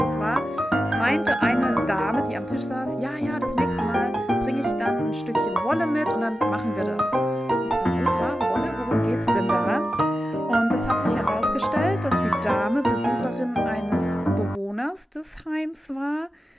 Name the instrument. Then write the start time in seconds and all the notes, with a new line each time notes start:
upright piano
0.00 D#2 D#3 C5 G5 C6
0.36 G3 C#4 F4 C#5 C#6
0.58 D#5 D#6
0.72 G#1 G#2 F5 F6
0.92 G5 G6
1.07 G#3 C4 G#4
1.27 G#5 G#6
1.41 A#1 A#2 G#3 D4 F4 F5 F6
1.63 D#5 D#6
1.76 D#2 D#3 G3 A#3 E4 C#5 C#6
1.98 A#4 A#5
2.13 G#2 C4 G#4 D#5 G#5
2.50 A#2 C#4
2.85 C3 D#4
3.21 A#2 C#4
3.42 C5 C6
3.58 F2 A#4 A#5
3.79 G#4 G#5
3.94 G#3 C4 F4 G4 G5
4.14 G#4 G#5
4.29 A#2 G4 G5
4.64 G#3 D4 F4 F5
4.85 G4 D#5 G5
4.99 D#3
5.35 G3 D#4 F4 A#4 A#5
5.56 C#5 A#5 C#6
5.71 A#2
6.05 G3 D#4 F4 A#4 G5 A#5
6.41 G#2 C5 G#5 C6
6.78 G#3 D#4 G#4
6.99 D#5 D#6
7.12 C3 C5 G5 C6
7.49 A#3 E4 G4 A#4 A#5
7.71 A4 F5 A5
7.85 F2
8.06 C5 A5 C6
8.19 C4 D#4 F4
8.41 A4 F5 A5
8.55 C2
8.91 A1 A2
9.27 A#2 A#4 A#5
9.49 D5 A#5 D6
9.64 G#3 D4 F4
9.93 D6
9.99 D#3 D#5 A#5 D#6
10.33 G3 C#4 D#4
10.53 F5 F6
10.70 G#1 G#2
10.90 D#5 C6 D#6
11.05 D#1 D#2
11.27 C#5 C#6
11.42 G#3 C4 D#4 D#5 D#6
11.62 C5 G#5 C6
11.76 G#1 G#2
12.11 F2 D#5 D#6
12.33 C#5 C#6
12.48 A3 C4 D#4 C5 A5 C6
12.85 A#2 A#4 A#5
13.04 G#4 F5 G#5
13.19 F3 A#3 D4
13.56 D#2 G3 G4 D#5 G5
13.92 F1 F2
14.26 G1 G2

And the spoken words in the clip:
Und zwar meinte eine Dame, die am Tisch saß, ja, ja, das nächste Mal bringe ich dann ein Stückchen Wolle mit und dann machen wir das. Und ich dachte, oha, Wolle, worum geht's denn da? Und es hat sich herausgestellt, dass die Dame Besucherin eines Bewohners des Heims war,